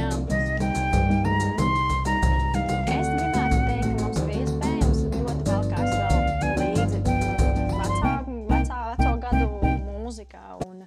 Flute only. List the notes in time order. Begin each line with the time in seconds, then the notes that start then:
0.30 D#5
0.60 G5
1.25 A#5
1.58 C6
2.06 A#5
2.55 F5
2.89 F#5
5.47 D5
5.79 F5
6.42 G#5
6.59 G5
6.77 F5
7.07 G5
7.72 B5
7.88 C6
8.04 G5
8.51 G5
8.99 G5
9.32 G5
9.63 G5